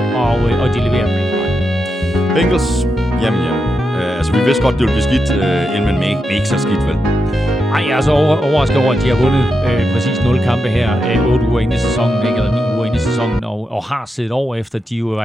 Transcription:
Already playing: G#3 C4 D#4 F#4 G#4 A#4 C5
0.11 G#3 C4 D#4 F#4 G#4
0.18 C5
0.24 G#1 A#4
0.39 G1
0.50 F#1 F#3 G#3 C#4 F#4 G#4
0.78 F#1 D#5
0.92 F#3 G#3 C#4 F#4 G#4
1.05 F#2 C#5
1.32 F#3 G#3 C#4 F#4 G#4
1.48 F#1
1.60 F#2 C#5
2.02 F2
2.14 F#2 F#3 G#3 C#4 F#4 G#4
2.29 F#3 G#3 C#4 F#4 G#4
2.41 B1 A#3 B3 D#4 F#4 A#4
2.57 C2
2.69 B1
2.96 B1 A#4
3.11 A#3 B3 D#4 F#4 A#4
3.24 B2 G#4
3.51 A#3 B3 D#4 F#4 A#4
3.66 B1
3.78 B2 G#4
4.20 D#2
4.32 B2 A#3 B3 D#4 F#4 B4
4.47 A#3 B3 D#4 F#4 A#4
4.60 B1 A#4
4.75 D2
4.86 C#2 G#3 C#4 F4 G#4 C#5
5.15 C#2
5.28 G#3 C4 C#4 F4 G#4 C#5
5.42 C#3 F5
5.68 G#3 C4 C#4 F4 G#4
5.84 C#2
5.96 C#3 D#5
6.23 C#5
6.38 G#2
6.50 C#3 G#3 C4 C#4 F4 G#4
6.64 G#3 C4 C#4 F4 A#4
6.78 C#2
6.93 A1
7.04 G#1 G#3 C4 D#4 F#4 G#4
7.33 G#1 C5
7.46 G#3 C4 D#4 F#4 A#4
7.60 G#2 G#4
7.86 G#3 C4 D#4 F#4 G#4
8.03 G#1
8.15 G#2 G#4
8.42 A#4
8.57 G#1
8.68 G#2 G#3 C4 D#4 F#4 G#4 C5
8.83 G#3 C4 D#4 F#4 G#4
8.96 G#1 A#4
9.11 G1
9.23 F#1 F#3 G#3 C#4 F#4 G#4
9.51 F#1 D#5
9.65 F#3 G#3 C#4 F#4 A#4
9.78 F#2 C#5
10.05 F#3 G#3 C#4 F#4 G#4
10.20 F#1
10.33 F#2 C#5
10.75 F2
10.86 F#2 F#3 G#3 C#4 F#4 G#4
11.01 F#3 G#3 C#4 F#4 A#4
11.14 B1 A#3 B3 D#4 F#4 A#4
11.29 C2
11.42 B1
11.69 B1 C#5
11.83 A#3 B3 D#4 F#4 C#5
11.96 B2 D#5
12.23 A#3 B3 D#4 F#4 A#4 D#5
12.38 B1
12.51 B2 D#5
12.93 D#2 B4
13.05 B2 A#3 B3 D#4 F#4 A#4
13.20 B3 D#4 F#4 A#4 B4
13.27 B4
13.33 B1 A#4

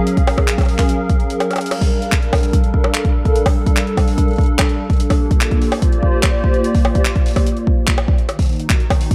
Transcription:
Already playing: F#3 C#4 G#4 A#4 F5
0.07 closed hi-hat
0.17 kick, closed hi-hat
0.27 open hi-hat, high bongo
0.38 kick, high bongo
0.48 clap, closed hi-hat
0.58 kick, closed hi-hat, high bongo
0.61 closed hi-hat, high bongo
0.63 closed hi-hat, high bongo
0.66 open hi-hat, high bongo
0.79 kick, clap, open hi-hat, high bongo
0.89 closed hi-hat
1.09 kick, closed hi-hat
1.20 closed hi-hat
1.30 closed hi-hat
1.40 closed hi-hat, high bongo
1.51 closed hi-hat, high bongo
1.53 closed hi-hat, high bongo
1.56 high bongo
1.58 closed hi-hat, high bongo
1.66 closed hi-hat
1.71 G3, closed hi-hat, crash, high bongo
1.77 D4
1.81 kick, open hi-hat
2.02 A4, closed hi-hat
2.12 kick, clap, closed hi-hat
2.22 closed hi-hat
2.33 kick, open hi-hat, high bongo
2.35 open hi-hat
2.38 open hi-hat
2.40 open hi-hat
2.43 open hi-hat
2.46 open hi-hat
2.48 open hi-hat
2.51 kick, closed hi-hat, open hi-hat
2.64 closed hi-hat
2.74 kick
2.84 high bongo
2.94 clap, closed hi-hat
3.05 kick, closed hi-hat
3.25 kick, closed hi-hat
3.36 closed hi-hat
3.46 kick, open hi-hat, high bongo
3.66 kick, closed hi-hat
3.77 clap, closed hi-hat
3.87 closed hi-hat
3.97 kick, open hi-hat, high bongo
4.08 open hi-hat
4.18 kick, closed hi-hat
4.28 closed hi-hat
4.31 closed hi-hat
4.33 closed hi-hat
4.36 kick, closed hi-hat
4.38 closed hi-hat
4.41 closed hi-hat
4.43 closed hi-hat
4.46 closed hi-hat
4.59 kick, clap, closed hi-hat, high bongo
4.69 closed hi-hat
4.90 kick, closed hi-hat
4.93 closed hi-hat
4.97 closed hi-hat
5.00 A#3, closed hi-hat
5.10 kick, open hi-hat, high bongo
5.15 G4
5.23 F4
5.31 kick, closed hi-hat
5.41 clap, closed hi-hat
5.51 kick, closed hi-hat
5.62 open hi-hat
5.66 C5
5.72 D5, open hi-hat, high bongo
5.82 kick, closed hi-hat
5.92 closed hi-hat
6.03 kick
6.23 kick, clap, closed hi-hat, high bongo
6.44 kick
6.54 closed hi-hat
6.64 closed hi-hat
6.75 kick, open hi-hat
6.85 high bongo
6.95 kick, closed hi-hat
7.05 clap, closed hi-hat
7.16 kick, closed hi-hat
7.26 open hi-hat
7.28 open hi-hat
7.31 open hi-hat
7.33 open hi-hat
7.36 kick, open hi-hat, high bongo
7.46 closed hi-hat
7.57 closed hi-hat
7.67 kick
7.87 kick, clap
7.98 closed hi-hat, high bongo
8.08 kick
8.18 closed hi-hat
8.29 D#3, closed hi-hat, high bongo
8.39 kick, open hi-hat
8.42 D#4, open hi-hat
8.46 open hi-hat
8.49 open hi-hat
8.53 open hi-hat
8.56 F#4, closed hi-hat, open hi-hat
8.70 kick, clap, closed hi-hat
8.80 closed hi-hat
8.90 kick, open hi-hat, high bongo
9.01 open hi-hat
9.11 kick, closed hi-hat

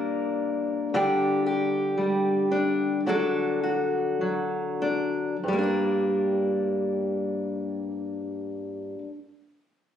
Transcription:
Already playing: A#2 G3 A#3 D4 A#4
0.94 D3 G3 D4 G4
1.46 G4
1.98 G3
2.52 D4
3.06 D3 F#3 D4 F#4 A4
3.63 F#4
4.21 F#3
4.82 D4
5.43 G2
5.48 G3
5.53 A#3
5.59 D4
5.63 A#4

